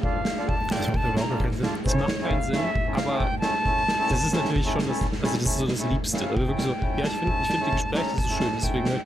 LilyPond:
<<
  \new Staff \with { instrumentName = "Flute" } { \time 4/4 \tempo 4 = 132 f''4 a''8 g''8 a''8 bes''8 r4 | cis''4 f''8 e''4 f''8 g''8 a''8~ | a''2. r4 | r4. f''32 g''32 f''16 g''4. a''8~ |
a''4. bes''8 a''4 g''4 | }
  \new Staff \with { instrumentName = "Accordion" } { \time 4/4 <d' f' a'>8 r16 <d' f' a'>16 r8 <d' f' a'>8 r16 <d' f' a'>16 r16 <d' f' a'>16 r8 <d' f' a'>16 r16 | <cis' e' a'>8 r16 <cis' e' a'>16 r8 <cis' e' a'>8 r16 <cis' e' a'>16 r16 <cis' e' a'>16 r8 <cis' e' a'>16 r16 | <cis' e' a'>8 r16 <cis' e' a'>16 r8 <cis' e' a'>8 r16 <cis' e' a'>16 r16 <cis' e' a'>16 r8 <cis' e' a'>16 r16 | <cis' e' a'>8 r16 <cis' e' a'>16 r8 <cis' e' a'>8 r16 <cis' e' a'>16 r8 <cis' e' a'>8 r8 |
<cis' e' a'>8 r16 <cis' e' a'>16 r8 <cis' e' a'>8 r16 <cis' e' a'>16 r8 <cis' e' a'>8 r8 | }
  \new DrumStaff \with { instrumentName = "Drums" } \drummode { \time 4/4 bd8 sn16 sn16 bd8 sn8 bd8 sn8 bd16 sn16 sn8 | bd16 sn16 sn16 sn16 bd8 sn8 bd8 sn8 bd8 sn16 sn16 | <bd sn>16 sn16 sn8 <bd sn>8 sn16 sn16 <bd sn>8 sn8 <bd sn>16 sn16 sn16 sn16 | <bd sn>8 sn8 bd8 sn8 bd8 sn8 bd8 sn8 |
bd8 sn8 bd8 sn8 <bd sn>8 sn16 sn16 bd8 sn8 | }
>>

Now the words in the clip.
Das macht überhaupt gar keinen Sinn. Es macht keinen Sinn, aber das ist natürlich schon das, also das ist so das Liebste. Also wirklich so, ja, ich finde, ich finde die Gespräche so schön, deswegen höre ich